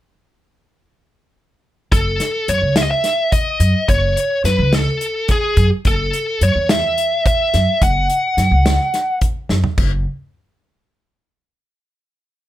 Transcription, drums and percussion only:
1.92 kick, closed hi-hat
2.20 snare, closed hi-hat
2.48 closed hi-hat
2.76 snare, closed hi-hat
3.04 snare, closed hi-hat
3.32 kick, closed hi-hat
3.60 closed hi-hat
3.89 kick, closed hi-hat
4.17 closed hi-hat
4.45 snare, closed hi-hat
4.73 snare, closed hi-hat
5.01 closed hi-hat
5.28 kick, snare, closed hi-hat
5.57 kick, closed hi-hat
5.85 kick, closed hi-hat
6.13 closed hi-hat
6.41 closed hi-hat
6.69 snare, closed hi-hat
6.98 closed hi-hat
7.26 kick, closed hi-hat
7.54 snare, closed hi-hat
7.82 kick, closed hi-hat
8.10 closed hi-hat
8.38 snare, closed hi-hat
8.66 snare, closed hi-hat
8.94 snare, closed hi-hat
9.21 kick, closed hi-hat
9.49 snare
9.64 floor tom
9.78 kick, crash

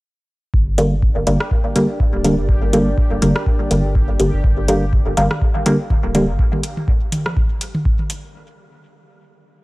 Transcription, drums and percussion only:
0.54 kick
0.78 closed hi-hat
1.02 kick
1.27 closed hi-hat
1.40 cross-stick
1.51 kick
1.76 closed hi-hat
2.00 kick
2.25 closed hi-hat
2.49 kick
2.73 closed hi-hat
2.98 kick
3.22 closed hi-hat
3.36 cross-stick
3.46 kick
3.71 closed hi-hat
3.95 kick
4.20 closed hi-hat
4.44 kick
4.68 closed hi-hat, high tom
4.93 kick, high tom
5.17 closed hi-hat
5.31 cross-stick, high tom
5.42 kick
5.55 high tom
5.66 closed hi-hat
5.90 kick, high tom
6.15 closed hi-hat, high tom
6.39 kick
6.53 high tom
6.63 closed hi-hat
6.77 high tom
6.88 kick
7.12 closed hi-hat, high tom
7.26 cross-stick, low conga
7.37 kick, high tom
7.61 closed hi-hat
7.75 high tom
7.85 kick
7.99 high tom
8.10 closed hi-hat

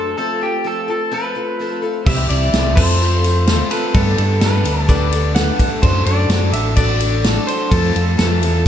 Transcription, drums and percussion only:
2.06 kick, tambourine, crash
2.30 ride
2.53 snare, ride, tambourine
2.77 kick, tambourine, crash
3.02 tambourine
3.24 ride, tambourine
3.47 snare, ride, tambourine
3.71 ride, tambourine
3.94 kick, ride, tambourine
4.18 ride
4.41 snare, ride, tambourine
4.65 ride, tambourine
4.88 kick, ride, tambourine
5.12 ride, tambourine
5.36 snare, ride, tambourine
5.59 kick, ride, tambourine
5.83 kick, ride, tambourine
6.06 ride
6.30 snare, ride, tambourine
6.53 ride, tambourine
6.76 kick, ride, tambourine
7.00 ride, tambourine
7.24 snare, ride, tambourine
7.48 ride, tambourine
7.72 kick, ride, tambourine
7.96 ride
8.19 snare, ride, tambourine
8.43 ride, tambourine

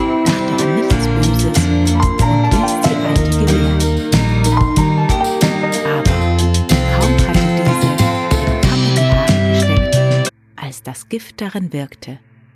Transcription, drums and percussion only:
0.26 snare, closed hi-hat
0.58 closed hi-hat
0.91 kick, closed hi-hat
1.23 closed hi-hat
1.39 closed hi-hat
1.55 snare, closed hi-hat
1.87 closed hi-hat
2.02 kick, closed hi-hat
2.19 kick, closed hi-hat
2.51 kick, closed hi-hat
2.68 closed hi-hat
2.84 snare, closed hi-hat
3.16 kick, closed hi-hat
3.32 closed hi-hat
3.48 closed hi-hat, tambourine
3.64 tambourine
3.80 closed hi-hat, tambourine
3.97 tambourine
4.12 snare, closed hi-hat, tambourine
4.29 tambourine
4.44 closed hi-hat, tambourine
4.61 kick, tambourine
4.76 kick, closed hi-hat, tambourine
5.09 kick, closed hi-hat
5.24 tambourine
5.41 snare, closed hi-hat, tambourine
5.72 closed hi-hat, tambourine
6.05 kick, closed hi-hat, tambourine
6.21 tambourine
6.39 closed hi-hat
6.54 closed hi-hat
6.69 snare, closed hi-hat, tambourine
6.85 tambourine
7.01 closed hi-hat, tambourine
7.17 kick, snare, closed hi-hat, tambourine
7.33 kick, snare, tambourine
7.49 tambourine
7.65 high tom, tambourine
7.81 high tom, tambourine
7.98 mid tom, tambourine
8.15 tambourine
8.31 floor tom, tambourine
8.47 floor tom, tambourine
8.63 kick, crash
8.96 closed hi-hat
9.12 kick
9.28 snare, closed hi-hat
9.60 closed hi-hat
9.77 kick
9.93 closed hi-hat
10.10 snare
10.25 closed hi-hat

